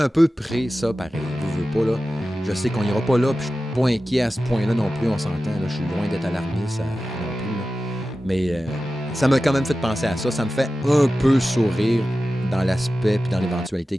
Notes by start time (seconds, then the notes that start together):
0.50 B1
1.14 D2
2.22 F#2
2.65 B1
3.30 D2
3.74 B1
4.37 B1
4.80 D2
5.88 E2
6.52 A2
6.96 B1
8.03 B1
8.67 D2
9.11 E2
10.19 D2
10.83 B1
11.26 B1
13.40 F2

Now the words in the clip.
un peu près ça, pareil. Vous veux pas, là. Je sais qu'on n'ira pas là, puis je pas inquiet à ce point-là non plus, on s'entend. Je suis loin d'être alarmiste euh, non plus. Là. Mais euh, ça m'a quand même fait penser à ça. Ça me fait un peu sourire dans l'aspect puis dans l'éventualité